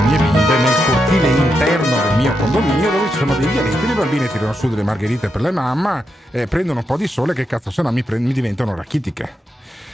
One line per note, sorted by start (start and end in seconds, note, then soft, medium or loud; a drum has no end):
0.00 0.16 G#1 loud
0.04 0.28 G#3 medium
0.04 0.29 G#4 medium
0.04 0.29 G#5 medium
0.04 high conga soft
0.18 0.45 D#2 loud
0.18 0.34 C#3 medium
0.18 cowbell medium
0.18 high conga medium
0.18 low agogo medium
0.18 short guiro medium
0.33 0.58 D#3 medium
0.33 0.58 D#4 medium
0.33 0.62 A#4 medium
0.33 0.58 D#5 medium
0.33 0.62 D#5 loud
0.33 high conga medium
0.33 short guiro medium
0.48 0.64 G#3 loud
0.48 cowbell loud
0.48 high conga soft
0.48 low agogo loud
0.48 long guiro medium
0.63 0.88 A#3 medium
0.63 0.88 A#4 medium
0.63 0.92 B4 medium
0.63 0.91 D#5 loud
0.63 0.88 A#5 medium
0.63 high conga soft
0.63 low agogo medium
0.77 0.94 F#3 medium
0.77 cowbell medium
0.77 high conga loud
0.77 low agogo medium
0.77 short guiro medium
0.92 1.33 B1 loud
0.92 1.17 F#3 medium
0.92 1.17 F#4 medium
0.92 1.08 A#4 medium
0.92 1.08 C#5 loud
0.92 1.17 F#5 medium
0.92 cowbell medium
0.92 low conga medium
0.92 low agogo loud
0.92 short guiro medium
1.07 1.23 F#3 medium
1.07 1.49 F#4 medium
1.07 1.49 B4 medium
1.07 cowbell loud
1.07 high conga soft
1.07 long guiro medium
1.21 1.47 D#3 loud
1.21 1.47 D#4 medium
1.21 1.47 D#5 loud
1.21 high conga soft
1.21 low agogo loud
1.37 1.63 D#2 loud
1.37 1.52 F3 medium
1.37 cowbell medium
1.37 high conga medium
1.37 short guiro medium
1.51 1.64 A#3 medium
1.51 1.66 F#4 medium
1.51 1.64 A#4 medium
1.51 1.66 A#4 medium
1.51 1.64 A#5 medium
1.51 cowbell medium
1.51 high conga medium
1.51 low agogo loud
1.51 short guiro medium
1.65 1.90 D#3 medium
1.65 1.82 F#3 medium
1.65 1.91 D#4 medium
1.65 1.74 F#4 medium
1.65 1.74 A#4 medium
1.65 1.91 D#5 medium
1.65 cowbell loud
1.65 high bongo loud
1.65 high conga medium
1.65 low agogo medium
1.65 long guiro medium
1.81 2.23 B4 medium
1.81 2.22 D#5 loud
1.81 high bongo loud
1.81 high conga medium
1.95 2.11 F3 medium
1.95 2.20 F#3 medium
1.95 2.20 F#4 medium
1.95 2.21 F#5 medium
1.95 cowbell medium
1.95 low bongo medium
1.95 low agogo loud
1.95 short guiro medium
2.10 2.51 G#1 medium
2.10 cowbell medium
2.10 low conga loud
2.10 low agogo medium
2.10 short guiro medium
2.25 2.41 D#3 medium
2.25 2.37 B3 medium
2.25 2.38 B4 medium
2.25 2.37 B5 medium
2.25 cowbell loud
2.25 low bongo loud
2.25 low agogo loud
2.25 long guiro medium
2.39 2.64 G#3 medium
2.39 2.64 G#4 medium
2.39 2.64 G#5 medium
2.39 low bongo loud
2.39 low conga medium
2.39 high timbale medium
2.54 2.80 D#2 loud
2.54 2.70 C#3 medium
2.54 2.82 D#4 medium
2.54 2.83 G#4 medium
2.54 cowbell medium
2.54 low bongo medium
2.54 high timbale loud
2.54 low agogo medium
2.54 short guiro medium
2.69 2.93 D#3 medium
2.69 2.93 D#4 medium
2.69 2.93 D#5 medium
2.69 low bongo medium
2.69 low conga medium
2.69 low timbale medium
2.69 short guiro medium
2.83 2.99 G#3 medium
2.83 3.12 D#4 medium
2.83 3.12 F#4 medium
2.83 cowbell loud
2.83 high conga soft
2.83 low agogo loud
2.83 long guiro medium
2.83 maracas medium
2.98 3.22 A#3 medium
2.98 3.22 A#4 medium
2.98 3.22 A#5 medium
2.98 high conga soft
2.98 low agogo medium
2.98 maracas soft
3.13 3.29 F#3 medium
3.13 3.21 F#4 medium
3.13 3.21 A#4 medium
3.13 cowbell medium
3.13 high conga loud
3.13 low agogo medium
3.13 short guiro medium
3.13 maracas medium
3.27 3.68 B1 medium
3.27 3.52 F#3 medium
3.27 3.52 F#4 medium
3.27 3.36 F#4 medium
3.27 3.35 A#4 medium
3.27 3.52 F#5 medium
3.27 cowbell medium
3.27 low conga medium
3.27 low agogo loud
3.27 short guiro medium
3.27 maracas soft
3.43 3.58 F#3 medium
3.43 3.71 F#4 medium
3.43 3.71 B4 medium
3.43 cowbell loud
3.43 high conga soft
3.43 low conga medium
3.43 long guiro medium
3.43 maracas medium
3.56 3.81 D#3 medium
3.56 3.81 D#4 loud
3.56 3.81 D#5 medium
3.56 high conga soft
3.56 low agogo medium
3.56 maracas soft
3.71 3.97 D#2 medium
3.71 3.87 F3 medium
3.71 4.00 F#4 medium
3.71 4.00 B4 loud
3.71 cowbell medium
3.71 high conga medium
3.71 low timbale medium
3.71 short guiro medium
3.71 maracas medium
3.86 3.99 A#3 medium
3.86 3.99 A#4 medium
3.86 3.99 A#5 medium
3.86 cowbell medium
3.86 low agogo loud
3.86 short guiro medium
3.86 maracas soft
4.01 4.25 D#3 medium
4.01 4.17 F#3 loud
4.01 4.26 D#4 medium
4.01 4.16 F#4 medium
4.01 4.16 A#4 loud
4.01 4.26 D#5 medium
4.01 cowbell loud
4.01 low agogo medium
4.01 long guiro medium
4.01 maracas medium
4.16 4.57 B4 medium
4.16 4.57 D#5 loud
4.16 high conga soft
4.16 maracas soft
4.30 4.46 F3 medium
4.30 4.55 F#3 medium
4.30 4.55 F#4 medium
4.30 4.55 F#5 medium
4.30 cowbell medium
4.30 high conga loud
4.30 low agogo loud
4.30 short guiro medium
4.30 maracas medium
4.45 4.86 G#1 loud
4.45 cowbell medium
4.45 high conga soft
4.45 low agogo medium
4.45 short guiro medium
4.45 maracas soft
4.59 4.75 D#3 medium
4.59 4.72 B3 medium
4.59 4.72 B4 medium
4.59 4.72 B5 medium
4.59 cowbell loud
4.59 high conga soft
4.59 low agogo loud
4.59 long guiro medium
4.59 maracas medium
4.74 4.99 G#3 medium
4.74 4.99 G#4 medium
4.74 4.99 G#5 medium
4.74 high conga soft
4.74 maracas soft
4.88 5.15 D#2 medium
4.88 5.04 C#3 medium
4.88 cowbell medium
4.88 high conga medium
4.88 low agogo medium
4.88 short guiro medium
4.88 maracas medium
5.04 5.28 D#3 medium
5.04 5.28 D#4 medium
5.04 5.59 A#4 medium
5.04 5.59 D#5 loud
5.04 5.29 D#5 medium
5.04 high conga medium
5.04 short guiro medium
5.04 maracas soft
5.18 5.34 G#3 loud
5.18 cowbell loud
5.18 high conga soft
5.18 low agogo loud
5.18 long guiro medium
5.18 maracas medium
5.33 5.58 A#3 medium
5.33 5.58 A#4 medium
5.33 5.58 A#5 medium
5.33 high conga soft
5.33 low agogo medium
5.33 maracas soft
5.47 5.63 F#3 medium
5.47 cowbell medium
5.47 high conga loud
5.47 low agogo medium
5.47 short guiro medium
5.47 maracas medium
5.62 6.04 B1 loud
5.62 5.87 F#3 medium
5.62 5.87 F#4 medium
5.62 5.78 A#4 medium
5.62 5.78 C#5 loud
5.62 5.87 F#5 medium
5.62 cowbell medium
5.62 low conga medium
5.62 low agogo loud
5.62 short guiro medium
5.62 maracas soft
5.76 5.92 F#3 medium
5.76 5.92 F#4 medium
5.76 5.91 B4 loud
5.76 cowbell loud
5.76 high conga soft
5.76 long guiro medium
5.76 maracas medium
5.91 6.16 D#3 medium
5.91 6.16 D#4 medium
5.91 5.99 G#4 medium
5.91 5.99 B4 medium
5.91 6.17 D#5 medium
5.91 high conga soft
5.91 low agogo medium
5.91 maracas soft
6.06 6.32 D#2 medium
6.06 6.21 F3 medium
6.06 6.21 F#4 medium
6.06 6.21 B4 medium
6.06 cowbell medium
6.06 high conga medium
6.06 low timbale medium
6.06 short guiro medium
6.06 maracas medium
6.21 6.34 A#3 medium
6.21 6.51 F#4 medium
6.21 6.51 A#4 medium
6.21 6.34 A#4 medium
6.21 6.34 A#5 medium
6.21 cowbell medium
6.21 low agogo loud
6.21 short guiro medium
6.21 maracas soft
6.35 6.60 D#3 medium
6.35 6.50 F#3 loud
6.35 6.60 D#4 medium
6.35 6.61 D#5 medium
6.35 cowbell loud
6.35 high conga soft
6.35 high timbale medium
6.35 low agogo medium
6.35 long guiro medium
6.35 maracas medium
6.51 6.81 B4 medium
6.51 6.80 D#5 loud
6.51 high conga soft
6.51 maracas soft
6.64 6.81 F3 medium
6.64 6.90 F#3 medium
6.64 6.90 F#4 medium
6.64 6.90 F#5 medium
6.64 cowbell medium
6.64 high conga loud
6.64 low agogo loud
6.64 short guiro medium
6.64 maracas medium
6.79 7.21 G#1 loud
6.79 cowbell medium
6.79 high conga soft
6.79 low agogo medium
6.79 short guiro medium
6.79 maracas soft
6.94 7.10 D#3 medium
6.94 7.07 B3 medium
6.94 7.07 B4 medium
6.94 7.07 B5 medium
6.94 cowbell loud
6.94 high conga soft
6.94 low timbale loud
6.94 low agogo loud
6.94 long guiro medium
6.94 maracas medium
7.09 7.33 G#3 medium
7.09 7.33 G#4 medium
7.09 7.34 G#5 medium
7.09 high bongo medium
7.09 high conga soft
7.09 low timbale medium
7.09 maracas soft
7.24 7.50 G#1 medium
7.24 7.40 C#3 medium
7.24 cowbell medium
7.24 high bongo medium
7.24 high conga medium
7.24 low timbale medium
7.24 low agogo medium
7.24 short guiro medium
7.24 maracas medium
7.38 7.51 D#3 medium
7.38 7.51 D#4 medium
7.38 7.51 D#5 medium
7.38 low bongo loud
7.38 high conga medium
7.38 low timbale loud
7.38 short guiro medium
7.38 maracas soft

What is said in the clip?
mie bimbe nel cortile interno del mio condominio dove ci sono dei vialetti, le bambine tirano su delle margherite per la mamma, eh, prendono un po' di sole che cazzo se no mi, pre- mi diventano rachitiche.